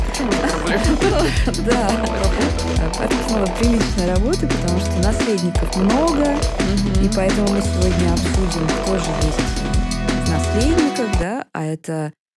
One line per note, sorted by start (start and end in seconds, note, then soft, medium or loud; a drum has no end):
0.00 0.31 E1 loud
0.00 11.23 G3 medium
0.00 11.23 B3 medium
0.00 11.23 E5 medium
0.00 0.79 B5 medium
0.14 closed hi-hat medium
0.14 ride medium
0.14 tambourine medium
0.23 0.91 E4 medium
0.23 0.91 B4 medium
0.23 0.91 E5 medium
0.32 0.65 F#1 loud
0.32 snare loud
0.32 closed hi-hat medium
0.32 ride loud
0.49 closed hi-hat medium
0.49 ride medium
0.49 tambourine medium
0.67 1.00 E1 loud
0.67 closed hi-hat medium
0.67 ride medium
0.76 3.58 A5 medium
0.76 snare medium
0.84 kick loud
0.84 snare medium
0.84 closed hi-hat medium
0.84 open hi-hat medium
0.84 tambourine medium
0.93 1.03 E4 medium
0.93 1.03 B4 medium
0.93 1.03 E5 loud
1.02 1.88 E1 loud
1.02 snare loud
1.02 closed hi-hat medium
1.02 ride medium
1.10 kick medium
1.10 snare soft
1.10 tambourine soft
1.19 snare medium
1.19 open hi-hat medium
1.19 ride medium
1.19 tambourine medium
1.28 snare soft
1.37 kick loud
1.37 closed hi-hat medium
1.37 ride medium
1.45 ride soft
1.45 tambourine soft
1.54 closed hi-hat medium
1.54 ride medium
1.54 tambourine medium
1.63 2.31 E4 medium
1.63 2.31 B4 medium
1.63 2.31 E5 medium
1.71 snare loud
1.71 closed hi-hat medium
1.71 ride loud
1.80 snare soft
1.89 2.40 B1 loud
1.89 closed hi-hat medium
1.89 ride medium
1.89 tambourine medium
2.06 closed hi-hat medium
2.06 ride loud
2.16 snare soft
2.24 kick loud
2.24 snare soft
2.24 closed hi-hat medium
2.24 ride medium
2.24 tambourine medium
2.32 2.42 E4 medium
2.32 2.42 B4 medium
2.32 2.42 E5 loud
2.32 snare soft
2.41 2.75 E2 loud
2.41 snare loud
2.41 closed hi-hat medium
2.41 ride medium
2.50 kick medium
2.50 ride soft
2.50 tambourine soft
2.58 snare loud
2.58 open hi-hat medium
2.58 ride medium
2.58 tambourine medium
2.67 snare loud
2.67 ride medium
2.76 3.10 E1 loud
2.76 kick loud
2.76 closed hi-hat medium
2.76 ride medium
2.94 closed hi-hat medium
2.94 ride medium
2.94 tambourine medium
3.02 3.70 E4 medium
3.02 3.70 B4 medium
3.02 3.70 E5 medium
3.11 3.45 F#1 loud
3.11 snare loud
3.11 closed hi-hat medium
3.11 ride loud
3.28 closed hi-hat medium
3.28 ride medium
3.28 tambourine medium
3.46 3.79 E1 loud
3.46 closed hi-hat medium
3.46 ride loud
3.54 6.37 B5 medium
3.54 snare medium
3.63 kick loud
3.63 snare soft
3.63 closed hi-hat loud
3.63 open hi-hat medium
3.63 tambourine medium
3.72 3.82 E4 medium
3.72 3.82 B4 medium
3.72 3.82 E5 loud
3.81 4.67 E1 loud
3.81 snare loud
3.81 closed hi-hat medium
3.81 ride medium
3.89 kick medium
3.89 snare medium
3.89 tambourine soft
3.98 snare soft
3.98 open hi-hat medium
3.98 ride medium
3.98 tambourine medium
4.07 snare soft
4.16 kick loud
4.16 closed hi-hat medium
4.16 ride medium
4.26 ride soft
4.33 closed hi-hat medium
4.33 ride medium
4.33 tambourine medium
4.42 5.10 E4 medium
4.42 5.10 B4 medium
4.42 5.10 E5 medium
4.50 snare loud
4.50 closed hi-hat medium
4.50 ride loud
4.59 snare soft
4.68 5.19 E2 loud
4.68 closed hi-hat loud
4.68 ride medium
4.68 tambourine medium
4.76 snare soft
4.85 closed hi-hat medium
4.85 ride medium
4.94 snare medium
5.03 kick loud
5.03 snare soft
5.03 closed hi-hat loud
5.03 ride medium
5.03 tambourine medium
5.12 5.21 E4 medium
5.12 5.21 B4 medium
5.12 5.21 E5 loud
5.12 snare soft
5.20 snare loud
5.20 closed hi-hat medium
5.20 ride medium
5.29 ride medium
5.29 tambourine soft
5.38 open hi-hat medium
5.38 ride medium
5.38 tambourine medium
5.55 5.89 E1 loud
5.55 kick loud
5.55 closed hi-hat medium
5.55 ride medium
5.73 closed hi-hat loud
5.73 ride medium
5.73 tambourine medium
5.81 6.49 E4 medium
5.81 6.49 B4 medium
5.81 6.49 E5 medium
5.90 6.24 F#1 loud
5.90 snare loud
5.90 closed hi-hat medium
5.90 ride loud
6.08 closed hi-hat medium
6.08 ride medium
6.08 tambourine medium
6.25 6.58 E1 loud
6.25 closed hi-hat medium
6.25 ride medium
6.34 9.16 D6 medium
6.34 snare medium
6.42 kick loud
6.42 snare medium
6.42 closed hi-hat loud
6.42 open hi-hat medium
6.42 tambourine medium
6.51 6.61 E4 loud
6.51 6.61 B4 medium
6.51 6.61 E5 loud
6.60 7.46 E1 medium
6.60 snare loud
6.60 closed hi-hat medium
6.60 ride medium
6.68 kick medium
6.68 snare medium
6.68 tambourine soft
6.77 snare soft
6.77 open hi-hat medium
6.77 ride medium
6.77 tambourine medium
6.86 snare soft
6.95 kick loud
6.95 closed hi-hat medium
6.95 ride medium
7.03 ride soft
7.03 tambourine soft
7.12 closed hi-hat loud
7.12 ride medium
7.12 tambourine medium
7.21 7.89 E4 medium
7.21 7.89 B4 medium
7.21 7.89 E5 medium
7.29 snare loud
7.29 closed hi-hat medium
7.29 ride medium
7.38 snare soft
7.47 7.63 G1 loud
7.47 closed hi-hat loud
7.47 ride medium
7.47 tambourine medium
7.55 snare soft
7.64 8.33 E2 medium
7.64 snare soft
7.64 closed hi-hat medium
7.64 open hi-hat medium
7.73 tambourine soft
7.81 kick loud
7.81 snare loud
7.81 closed hi-hat loud
7.81 ride medium
7.81 tambourine medium
7.90 8.00 E4 medium
7.90 8.00 B4 medium
7.90 8.00 E5 loud
7.90 snare loud
7.90 snare soft
7.90 ride medium
7.99 snare medium
7.99 closed hi-hat medium
7.99 ride medium
8.07 kick medium
8.07 snare soft
8.07 high tom medium
8.07 tambourine soft
8.16 snare soft
8.16 open hi-hat medium
8.16 mid tom medium
8.16 tambourine medium
8.26 snare medium
8.34 8.68 E1 loud
8.34 11.23 E3 medium
8.34 11.23 B3 medium
8.34 11.23 F#4 loud
8.34 kick loud
8.34 closed hi-hat medium
8.34 ride medium
8.34 ride bell medium
8.51 closed hi-hat loud
8.51 ride medium
8.51 tambourine medium
8.60 9.28 E4 medium
8.60 9.28 B4 medium
8.60 9.28 E5 medium
8.69 9.03 F#1 loud
8.69 snare loud
8.69 closed hi-hat medium
8.69 ride medium
8.69 ride bell medium
8.86 closed hi-hat loud
8.86 ride medium
8.86 tambourine medium
9.04 9.38 E1 loud
9.04 closed hi-hat medium
9.04 ride loud
9.04 ride bell medium
9.13 11.23 B5 medium
9.13 snare soft
9.21 kick loud
9.21 snare soft
9.21 closed hi-hat loud
9.21 open hi-hat medium
9.21 tambourine medium
9.30 9.40 E4 medium
9.30 9.40 B4 medium
9.30 9.40 E5 loud
9.38 10.25 E1 loud
9.38 snare loud
9.38 closed hi-hat medium
9.38 ride medium
9.38 ride bell medium
9.48 kick medium
9.48 snare medium
9.48 tambourine soft
9.56 snare medium
9.56 open hi-hat medium
9.56 ride medium
9.56 tambourine medium
9.65 snare soft
9.73 kick loud
9.73 closed hi-hat medium
9.73 ride medium
9.73 ride bell medium
9.83 ride soft
9.91 closed hi-hat loud
9.91 ride medium
9.91 tambourine medium
10.00 10.68 E4 medium
10.00 10.68 B4 medium
10.00 10.68 E5 medium
10.09 snare loud
10.09 closed hi-hat medium
10.09 ride loud
10.09 ride bell medium
10.17 snare soft
10.26 10.77 E2 loud
10.26 closed hi-hat medium
10.26 ride medium
10.26 tambourine medium
10.35 snare soft
10.44 closed hi-hat medium
10.44 ride medium
10.44 ride bell medium
10.52 snare soft
10.60 kick loud
10.60 snare soft
10.60 closed hi-hat loud
10.60 ride medium
10.60 tambourine medium
10.70 10.79 E4 medium
10.70 10.79 B4 medium
10.70 10.79 E5 loud
10.70 snare soft
10.78 snare loud
10.78 closed hi-hat medium
10.78 ride medium
10.78 ride bell medium
10.87 ride soft
10.87 tambourine soft
10.96 open hi-hat medium
10.96 ride medium
10.96 tambourine medium
11.13 11.23 E1 loud
11.13 kick loud
11.13 closed hi-hat medium
11.13 ride medium
11.13 ride bell medium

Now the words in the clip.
Почему же проблема? Ты подкинула работу. Э, подкинула приличной работы, потому что наследников много, и поэтому мы сегодня обсудим, кто же есть э, в наследниках, да, а это